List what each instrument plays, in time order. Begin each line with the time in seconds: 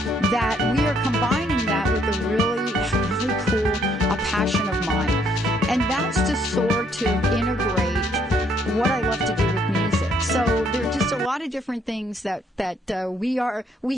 Already playing: upright bass D2, transistor combo organ D4 F#4 A4
0.05 steel-string acoustic guitar A3 D4 F#4, closed hi-hat
0.23 upright bass D3, clean electric guitar D5, snare, closed hi-hat, shekere
0.41 clean electric guitar F#4, kick, closed hi-hat
0.51 shekere
0.59 upright bass B1, steel-string acoustic guitar A3 D4 F#4, clean electric guitar F#5, snare, closed hi-hat, shekere
0.76 upright bass A1, steel-string acoustic guitar E3 A3 C#4, transistor combo organ C#4 E4, clean electric guitar E4, kick, closed hi-hat, shekere
0.87 shekere
0.96 clean electric guitar A4, closed hi-hat
1.04 shekere
1.13 steel-string acoustic guitar E3 A3 C#4, clean electric guitar E4, closed hi-hat, shekere
1.22 shekere
1.31 upright bass E2, clean electric guitar C#5, snare, closed hi-hat, shekere
1.41 shekere
1.49 clean electric guitar E4, kick, closed hi-hat
1.58 shekere
1.67 steel-string acoustic guitar E3 A3 C#4, clean electric guitar E5, closed hi-hat, shekere
1.85 upright bass D2, steel-string acoustic guitar A3 D4 F#4, transistor combo organ D4 F#4, clean electric guitar F#4, kick, closed hi-hat, shekere
1.95 shekere
2.03 clean electric guitar A4, closed hi-hat
2.13 shekere
2.21 steel-string acoustic guitar A3 D4 F#4, closed hi-hat
2.39 upright bass D3, clean electric guitar D5, snare, closed hi-hat, shekere
2.57 clean electric guitar F#4, closed hi-hat
2.67 shekere
2.74 upright bass A1, steel-string acoustic guitar A3 D4, clean electric guitar F#5, muted steel-string acoustic guitar stroke, snare, closed hi-hat
2.93 upright bass G1, steel-string acoustic guitar G3 B3 D4 A4, transistor combo organ B3 G4, clean electric guitar G4, kick, closed hi-hat, shekere
3.03 shekere
3.11 clean electric guitar A4, closed hi-hat
3.20 shekere
3.29 steel-string acoustic guitar B3 D4 A4, clean electric guitar G4, closed hi-hat, shekere
3.39 shekere
3.47 upright bass D2, clean electric guitar B4, snare, closed hi-hat, shekere
3.57 shekere
3.65 clean electric guitar G4, kick, closed hi-hat
3.74 shekere
3.82 steel-string acoustic guitar G3 B3 D4 A4, clean electric guitar G5, closed hi-hat, shekere
3.99 upright bass D2, steel-string acoustic guitar F#3 A3 D4 A4, transistor combo organ D4 F#4, clean electric guitar A4, kick, closed hi-hat, shekere
4.10 shekere
4.19 clean electric guitar A4, closed hi-hat, shekere
4.28 shekere
4.36 steel-string acoustic guitar F#3 A3 D4 A4, closed hi-hat
4.46 shekere
4.54 upright bass D3, clean electric guitar D5, snare, closed hi-hat, shekere
4.64 shekere
4.72 clean electric guitar F#4, kick, closed hi-hat, shekere
4.82 shekere
4.89 upright bass D2, steel-string acoustic guitar F#3 A3 D4 A4, clean electric guitar F#5, snare, closed hi-hat
5.00 shekere
5.07 upright bass A1, steel-string acoustic guitar E3 A3 C#4 A4, transistor combo organ C#4 E4, clean electric guitar E4, kick, closed hi-hat, shekere
5.26 clean electric guitar A4, closed hi-hat
5.36 shekere
5.44 steel-string acoustic guitar E3 A3 A4, clean electric guitar E4, muted steel-string acoustic guitar stroke, closed hi-hat, shekere
5.62 upright bass E2, clean electric guitar C#5, snare, closed hi-hat, shekere
5.73 shekere
5.80 clean electric guitar E4, kick, closed hi-hat, shekere
5.90 shekere
5.98 steel-string acoustic guitar E3 A3 C#4 A4, clean electric guitar E5, closed hi-hat, shekere
6.16 upright bass D2, steel-string acoustic guitar F#3 A3 D4 A4, transistor combo organ D4 F#4, clean electric guitar F#4, kick, closed hi-hat, shekere
6.26 shekere
6.34 clean electric guitar A4, closed hi-hat
6.44 shekere
6.52 steel-string acoustic guitar F#3 A3 D4 A4, closed hi-hat
6.70 upright bass D3, clean electric guitar D5, snare, closed hi-hat, shekere
6.88 closed hi-hat
6.98 shekere
7.05 upright bass D2, steel-string acoustic guitar F#3 A3 D4 A4, clean electric guitar F#5, closed hi-hat, shekere
7.23 upright bass G1, steel-string acoustic guitar B3 D4 A4, transistor combo organ B3 G4, clean electric guitar G4, kick, closed hi-hat, shekere
7.34 shekere
7.42 clean electric guitar A4, closed hi-hat
7.58 steel-string acoustic guitar B3 A4, clean electric guitar G4, muted steel-string acoustic guitar stroke, closed hi-hat, shekere
7.68 shekere
7.77 upright bass D2, clean electric guitar B4, snare, closed hi-hat, shekere
7.86 shekere
7.95 clean electric guitar G4, kick, closed hi-hat
8.03 shekere
8.12 steel-string acoustic guitar B3 D4 A4, clean electric guitar G5, closed hi-hat, shekere
8.30 upright bass D2, steel-string acoustic guitar A3 D4 F#4, transistor combo organ D4 F#4, clean electric guitar F#4, kick, closed hi-hat, shekere
8.39 shekere
8.49 clean electric guitar A4, closed hi-hat
8.57 shekere
8.66 steel-string acoustic guitar A3 F#4, closed hi-hat
8.85 upright bass D3, clean electric guitar D5, snare, closed hi-hat, shekere
9.03 clean electric guitar F#4, kick, closed hi-hat
9.12 shekere
9.20 upright bass A#1, steel-string acoustic guitar A3 D4 F#4, clean electric guitar F#5, closed hi-hat, shekere
9.37 upright bass A1, steel-string acoustic guitar E3 A3, transistor combo organ C#4 E4, clean electric guitar E4, muted steel-string acoustic guitar stroke, kick, closed hi-hat, shekere
9.48 shekere
9.57 clean electric guitar A4, closed hi-hat
9.74 steel-string acoustic guitar E3 A3 C#4, clean electric guitar E4, closed hi-hat, shekere
9.92 upright bass E2, clean electric guitar C#5, snare, closed hi-hat, shekere
10.03 shekere
10.11 clean electric guitar E4, kick, closed hi-hat
10.20 shekere
10.28 steel-string acoustic guitar E3 A3 C#4, clean electric guitar E5, closed hi-hat, shekere
10.46 upright bass D2, steel-string acoustic guitar A3 D4 F#4, transistor combo organ D4 F#4, clean electric guitar F#4, kick, closed hi-hat, shekere
10.56 shekere
10.65 clean electric guitar A4, closed hi-hat
10.73 shekere
10.82 steel-string acoustic guitar A3 D4 F#4, closed hi-hat
11.00 upright bass D3, clean electric guitar D5, snare, closed hi-hat, shekere
11.19 clean electric guitar F#4, closed hi-hat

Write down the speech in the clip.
that we are combining that with a really, really cool, a passion of mine. And that's to sort of integrate what I love to do with music. So there are just a lot of different things that that uh, we are we